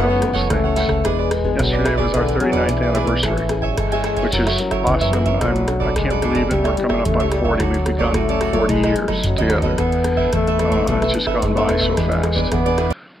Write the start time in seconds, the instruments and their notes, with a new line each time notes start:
Already playing: fingered electric bass F#1, nylon-string guitar F#2 E3 A3 C#4, trombone B3
0.09 cavaquinho A4 C#5 F#5
0.21 nylon-string guitar E3 A3 C#4, muted cavaquinho stroke, cross-stick, closed hi-hat
0.33 fingered electric bass F#1, nylon-string guitar E3 A3 C#4, cavaquinho A4 C#5 F#5, kick
0.50 fingered electric bass C#2, nylon-string guitar C#3, trombone A3, kick, cross-stick, closed hi-hat
0.64 cavaquinho A4 C#5 F#5
0.76 nylon-string guitar E3 A3 C#4, cavaquinho E4 A4 C#5 F#5, closed hi-hat
0.87 fingered electric bass C#2, cavaquinho A4 C#5 F#5, kick, cross-stick
1.04 fingered electric bass E1, nylon-string guitar E3 B3 D4 G#4, trombone G#3, cavaquinho E4 G#4 B4 D5, kick, cross-stick, closed hi-hat
1.19 cavaquinho G#4 B4 D5
1.30 muted cavaquinho stroke, cross-stick, closed hi-hat
1.44 nylon-string guitar B3 D4 G#4, kick
1.59 fingered electric bass B1, nylon-string guitar B2, trombone F#3, kick, cross-stick, closed hi-hat
1.73 cavaquinho G#4 B4 D5
1.85 cavaquinho E4 G#4 B4 D5, cross-stick, closed hi-hat
1.97 nylon-string guitar B3 D4 G#4, cavaquinho G#4 B4 D5, kick
2.13 fingered electric bass B1, trombone D3, nylon-string guitar E3, cavaquinho E4 G#4 B4 D5, closed hi-hat
2.28 cavaquinho G#4 B4 D5, closed hi-hat
2.40 trombone F#3, nylon-string guitar B3 D4 G#4, muted cavaquinho stroke, closed hi-hat
2.52 fingered electric bass E1, cavaquinho G#4 B4 D5, closed hi-hat
2.68 fingered electric bass B1, nylon-string guitar B2, trombone E3, closed hi-hat
2.82 cavaquinho G#4 B4 D5
2.94 nylon-string guitar B3 D4 G#4, cavaquinho E4 G#4 B4 D5, closed hi-hat
3.07 fingered electric bass B1, cavaquinho G#4 B4 D5, closed hi-hat
3.23 fingered electric bass A1, trombone E3, nylon-string guitar A3 C#4 E4 G#4, cavaquinho A4 C#5 E5 G#5, kick, cross-stick, closed hi-hat
3.38 closed hi-hat
3.49 nylon-string guitar C#4 E4 G#4, muted cavaquinho stroke, cross-stick, closed hi-hat
3.62 cavaquinho C#5 E5 G#5, kick
3.71 trombone G3
3.77 fingered electric bass G1, nylon-string guitar E3, trombone G#3, cavaquinho A4 C#5 E5 G#5, kick, cross-stick, closed hi-hat
3.92 nylon-string guitar C#4 E4 G#4, cavaquinho C#5 E5 G#5, closed hi-hat
4.04 cavaquinho A4 C#5 E5 G#5, cross-stick, closed hi-hat
4.17 cavaquinho C#5 E5 G#5, kick, closed hi-hat
4.32 fingered electric bass F#1, trombone F#3, nylon-string guitar F#3 C#4 E4 A#4, cavaquinho F#4 A#4 C#5 E5, kick, closed hi-hat
4.47 cavaquinho A#4 C#5 E5, cross-stick, closed hi-hat
4.58 nylon-string guitar C#4 E4 A#4, muted cavaquinho stroke, closed hi-hat
4.71 cavaquinho A#4 C#5 E5, kick, cross-stick, closed hi-hat
4.87 fingered electric bass C#2, nylon-string guitar C#3, trombone E3, kick, closed hi-hat
5.01 fingered electric bass F#2, nylon-string guitar C#4 E4 A#4, cavaquinho A#4 C#5 E5, closed hi-hat
5.13 cavaquinho F#4 A#4 C#5 E5, cross-stick, closed hi-hat
5.25 cavaquinho A#4 C#5 E5, kick, closed hi-hat
5.41 fingered electric bass B1, nylon-string guitar B2 A3 D4 F#4, trombone F#3, cavaquinho D4 A4 B4 D5, kick, cross-stick, closed hi-hat
5.56 closed hi-hat
5.68 nylon-string guitar A3 D4 F#4, cross-stick, closed hi-hat
5.80 cavaquinho A4 B4 D5, kick
5.96 fingered electric bass C2, nylon-string guitar F#2, trombone G#3, cavaquinho D4 A4 B4 D5, kick, cross-stick, closed hi-hat
6.10 nylon-string guitar D4 F#4, cavaquinho A4 B4 D5, closed hi-hat
6.22 cavaquinho D4 A4 B4 D5, cross-stick, closed hi-hat
6.35 cavaquinho A4 B4 D5, kick, closed hi-hat
6.50 fingered electric bass C#2, nylon-string guitar C#3 A3 E4 G4, trombone G3, cavaquinho G4 A4 C#5 E5, kick, closed hi-hat
6.64 cavaquinho A4 C#5 E5, cross-stick, closed hi-hat
6.77 nylon-string guitar A3 E4 G4, muted cavaquinho stroke, closed hi-hat
6.89 cavaquinho A4 C#5 E5, kick, cross-stick
7.05 fingered electric bass E2, nylon-string guitar C#3, trombone A3, kick, closed hi-hat
7.20 fingered electric bass C#2, nylon-string guitar A3 E4 G4, cavaquinho A4 C#5 E5, closed hi-hat
7.31 trombone G3, cavaquinho G4 A4 C#5 E5, cross-stick, closed hi-hat
7.44 cavaquinho A4 C#5 E5, kick
7.59 fingered electric bass D2, nylon-string guitar D3 F#3 A3 C#4, trombone F#3, cavaquinho F#4 A4 C#5 D5, kick, cross-stick, closed hi-hat
7.74 closed hi-hat
7.86 muted cavaquinho stroke, cross-stick, closed hi-hat
7.99 nylon-string guitar F#3 A3 C#4, cavaquinho A4 C#5 D5, kick
8.14 fingered electric bass C#2, nylon-string guitar A2, trombone A3, cavaquinho F#4 A4 C#5 D5, kick, cross-stick, closed hi-hat
8.28 nylon-string guitar F#3 A3 C#4, cavaquinho A4 C#5 D5, closed hi-hat
8.41 cavaquinho F#4 A4 C#5 D5, cross-stick, closed hi-hat
8.53 nylon-string guitar F#3 D#4, cavaquinho A4 C#5 D5, kick, closed hi-hat
8.69 fingered electric bass B1, nylon-string guitar B2, trombone G#3, cavaquinho D#4 A4 B4 D#5, kick, closed hi-hat
8.83 cavaquinho A4 B4 D#5, cross-stick, closed hi-hat
8.96 muted cavaquinho stroke, closed hi-hat
9.08 nylon-string guitar F#3 A3 D#4, cavaquinho A4 B4 D#5, kick, cross-stick, closed hi-hat
9.24 fingered electric bass F#2, nylon-string guitar F#2, trombone F#3, kick, closed hi-hat
9.38 fingered electric bass D#2, nylon-string guitar F#3 A3 D#4, cavaquinho A4 B4 D#5, closed hi-hat
9.50 cavaquinho D#4 A4 B4 D#5, cross-stick, closed hi-hat
9.62 nylon-string guitar B3 D4 A4, cavaquinho A4 B4 D#5, kick, closed hi-hat
9.78 fingered electric bass E2, nylon-string guitar E3, trombone B3, cavaquinho D4 A4 B4 E5, kick, cross-stick, closed hi-hat
9.92 closed hi-hat
10.04 nylon-string guitar B3 D4 A4, muted cavaquinho stroke, cross-stick, closed hi-hat
10.17 cavaquinho A4 B4 E5, kick
10.33 fingered electric bass E2, nylon-string guitar B2, trombone A3, cavaquinho D4 A4 B4 E5, kick, cross-stick, closed hi-hat
10.47 nylon-string guitar B3 D4 A4, cavaquinho A4 B4 E5, closed hi-hat
10.59 cavaquinho D4 A4 B4 E5, cross-stick, closed hi-hat
10.72 cavaquinho A4 B4 E5, kick, closed hi-hat
10.87 fingered electric bass B1, nylon-string guitar E3 B3 D4 A4, trombone A3, cavaquinho D4 A4 B4 E5, kick, closed hi-hat
11.02 cavaquinho A4 B4 E5, cross-stick, closed hi-hat
11.14 nylon-string guitar B3 D4 A4, muted cavaquinho stroke, closed hi-hat
11.27 cavaquinho A4 B4 E5, kick, cross-stick
11.42 fingered electric bass F#1, nylon-string guitar B2, trombone A3, kick, closed hi-hat
11.56 nylon-string guitar B3 D4 A4, cavaquinho A4 B4 E5, closed hi-hat
11.69 fingered electric bass E1, cavaquinho D4 A4 B4 E5, cross-stick, closed hi-hat
11.81 cavaquinho A4 B4 E5, kick
11.96 fingered electric bass E2, nylon-string guitar E3 B3 D4 G#4, trombone G#3, cavaquinho E4 G#4 B4 D5, kick, cross-stick, closed hi-hat
12.12 closed hi-hat
12.23 muted cavaquinho stroke, cross-stick, closed hi-hat
12.35 nylon-string guitar B3 D4 G#4, cavaquinho G#4 B4 D5, kick
12.51 fingered electric bass E2, nylon-string guitar B2, trombone B3, cavaquinho E4 G#4 B4 D5, kick, cross-stick, closed hi-hat
12.66 nylon-string guitar B3 D4 G#4, cavaquinho G#4 B4 D5, closed hi-hat
12.77 cavaquinho E4 G#4 B4 D5, cross-stick, closed hi-hat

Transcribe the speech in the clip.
of those things. Yesterday was our 39th anniversary, which is awesome. I'm, I can't believe it, and we're coming up on 40. We've begun 40 years together. Uh, it's just gone by so fast.